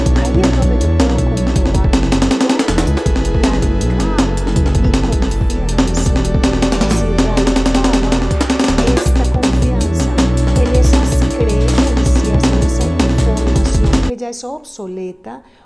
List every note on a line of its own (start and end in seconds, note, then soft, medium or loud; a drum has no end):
0.00 1.52 D4 medium
0.00 5.27 E4 medium
0.00 1.52 A4 medium
0.00 1.52 C#5 medium
0.06 0.61 B1 loud
0.06 kick loud
0.06 closed hi-hat medium
0.16 snare medium
0.25 closed hi-hat medium
0.34 kick loud
0.44 snare loud
0.44 closed hi-hat medium
0.53 snare medium
0.62 0.82 B1 medium
0.62 kick medium
0.62 closed hi-hat medium
0.81 1.01 E2 medium
0.81 closed hi-hat medium
1.00 1.55 B1 loud
1.00 snare loud
1.00 closed hi-hat medium
1.10 snare soft
1.18 kick medium
1.18 closed hi-hat medium
1.37 closed hi-hat medium
1.47 snare soft
1.56 2.11 F#1 loud
1.56 5.27 G#4 medium
1.56 9.02 A4 medium
1.56 5.27 B4 medium
1.56 kick loud
1.56 closed hi-hat medium
1.66 snare soft
1.74 kick medium
1.74 closed hi-hat medium
1.84 kick loud
1.93 snare loud
1.93 closed hi-hat medium
2.03 snare medium
2.12 2.29 F#1 medium
2.12 snare loud
2.12 closed hi-hat medium
2.22 snare loud
2.22 closed hi-hat medium
2.31 snare loud
2.31 closed hi-hat medium
2.41 snare loud
2.41 closed hi-hat medium
2.49 snare loud
2.49 closed hi-hat medium
2.59 snare loud
2.59 closed hi-hat medium
2.68 2.85 E1 medium
2.68 snare loud
2.68 closed hi-hat medium
2.78 snare loud
2.78 closed hi-hat medium
2.87 2.96 C#2 loud
2.87 closed hi-hat medium
2.97 snare medium
3.06 3.61 F#1 loud
3.06 kick loud
3.06 closed hi-hat medium
3.16 snare medium
3.25 closed hi-hat medium
3.35 kick medium
3.43 snare loud
3.43 closed hi-hat medium
3.53 snare medium
3.62 3.82 F#1 medium
3.62 kick medium
3.62 closed hi-hat medium
3.81 4.01 B1 medium
3.81 closed hi-hat medium
4.00 4.55 F#1 loud
4.00 snare soft
4.00 closed hi-hat medium
4.19 snare loud
4.19 closed hi-hat medium
4.37 closed hi-hat medium
4.47 snare soft
4.56 5.11 F#1 loud
4.56 kick loud
4.56 closed hi-hat medium
4.66 snare soft
4.75 kick medium
4.75 closed hi-hat medium
4.85 kick loud
4.94 snare loud
4.94 closed hi-hat medium
5.03 snare medium
5.12 5.51 F#1 medium
5.12 kick loud
5.12 closed hi-hat medium
5.22 snare medium
5.31 9.02 F#4 medium
5.31 9.02 G4 medium
5.31 9.02 D5 medium
5.31 closed hi-hat medium
5.41 kick medium
5.50 5.86 E1 medium
5.50 closed hi-hat medium
5.69 closed hi-hat medium
5.78 snare loud
5.87 6.04 E1 medium
5.87 closed hi-hat medium
5.97 snare medium
6.06 6.61 E1 loud
6.06 kick loud
6.06 closed hi-hat medium
6.16 snare medium
6.25 closed hi-hat medium
6.35 kick medium
6.44 snare loud
6.44 closed hi-hat medium
6.53 snare medium
6.62 6.82 E1 medium
6.62 snare loud
6.62 closed hi-hat medium
6.72 snare loud
6.72 closed hi-hat medium
6.81 7.01 A1 medium
6.81 snare loud
6.81 closed hi-hat medium
6.91 snare loud
6.91 closed hi-hat medium
6.99 7.54 E1 loud
7.18 snare loud
7.18 closed hi-hat medium
7.37 snare loud
7.37 closed hi-hat medium
7.47 snare loud
7.47 closed hi-hat medium
7.56 8.11 E1 loud
7.56 snare loud
7.56 closed hi-hat medium
7.56 noise sweep medium
7.66 snare loud
7.66 closed hi-hat medium
7.75 snare loud
7.75 closed hi-hat medium
7.84 snare loud
7.84 closed hi-hat medium
7.93 snare loud
7.93 closed hi-hat medium
8.03 snare medium
8.12 8.29 E1 medium
8.12 snare loud
8.12 closed hi-hat medium
8.22 snare soft
8.31 kick medium
8.31 closed hi-hat medium
8.41 snare loud
8.41 closed hi-hat medium
8.50 snare loud
8.50 closed hi-hat medium
8.59 snare medium
8.59 closed hi-hat medium
8.64 snare medium
8.64 closed hi-hat medium
8.68 8.85 D1 medium
8.68 snare loud
8.68 closed hi-hat medium
8.78 snare loud
8.78 closed hi-hat medium
8.87 8.96 B1 loud
8.87 snare loud
8.87 closed hi-hat medium
8.97 snare loud
8.97 closed hi-hat medium
9.05 9.61 B1 loud
9.05 13.52 D4 medium
9.05 14.11 E4 medium
9.05 14.11 A4 medium
9.05 13.52 C#5 medium
9.05 kick loud
9.05 closed hi-hat medium
9.05 shaker medium
9.16 snare medium
9.24 closed hi-hat medium
9.24 shaker medium
9.34 kick medium
9.43 snare loud
9.43 closed hi-hat medium
9.43 shaker medium
9.53 snare medium
9.62 9.82 B1 medium
9.62 kick medium
9.62 closed hi-hat medium
9.62 shaker medium
9.81 10.01 E2 medium
9.81 closed hi-hat medium
9.81 shaker medium
10.00 10.55 B1 loud
10.00 snare soft
10.00 closed hi-hat medium
10.00 shaker medium
10.18 snare loud
10.18 closed hi-hat medium
10.18 shaker medium
10.37 snare soft
10.37 closed hi-hat medium
10.37 shaker medium
10.47 snare soft
10.56 11.11 B1 loud
10.56 kick loud
10.56 closed hi-hat medium
10.56 shaker medium
10.66 snare soft
10.74 kick loud
10.74 closed hi-hat medium
10.74 shaker medium
10.84 kick medium
10.84 snare medium
10.93 snare loud
10.93 closed hi-hat medium
10.93 shaker medium
11.03 snare medium
11.12 11.29 B1 medium
11.12 kick loud
11.12 closed hi-hat medium
11.12 shaker medium
11.22 snare medium
11.31 closed hi-hat medium
11.31 shaker medium
11.41 kick medium
11.49 11.86 B1 medium
11.49 closed hi-hat medium
11.49 shaker medium
11.60 snare soft
11.68 snare medium
11.68 closed hi-hat medium
11.68 shaker medium
11.73 snare loud
11.73 shaker medium
11.78 snare loud
11.78 snare medium
11.78 shaker medium
11.82 snare medium
11.82 shaker medium
11.87 12.04 B1 medium
11.87 closed hi-hat medium
11.87 shaker medium
11.97 snare medium
12.05 12.61 B1 loud
12.05 kick loud
12.05 closed hi-hat medium
12.05 shaker medium
12.16 snare medium
12.25 closed hi-hat medium
12.25 shaker medium
12.34 kick medium
12.43 snare loud
12.43 closed hi-hat medium
12.43 shaker medium
12.53 snare medium
12.61 12.83 B1 medium
12.61 kick loud
12.61 closed hi-hat medium
12.61 shaker medium
12.81 13.01 E2 medium
12.81 closed hi-hat medium
12.81 shaker medium
12.99 13.54 B1 loud
12.99 snare loud
12.99 closed hi-hat medium
12.99 shaker medium
13.09 snare soft
13.18 kick medium
13.18 snare loud
13.18 closed hi-hat medium
13.18 shaker medium
13.37 snare soft
13.37 closed hi-hat medium
13.37 shaker medium
13.47 snare soft
13.56 14.11 F#1 loud
13.56 14.11 G#4 medium
13.56 14.11 B4 medium
13.56 kick loud
13.56 closed hi-hat medium
13.56 shaker medium
13.66 snare soft
13.75 kick loud
13.75 closed hi-hat medium
13.75 shaker medium
13.84 kick medium
13.84 snare medium
13.93 snare loud
13.93 closed hi-hat medium
13.93 shaker medium
14.03 snare medium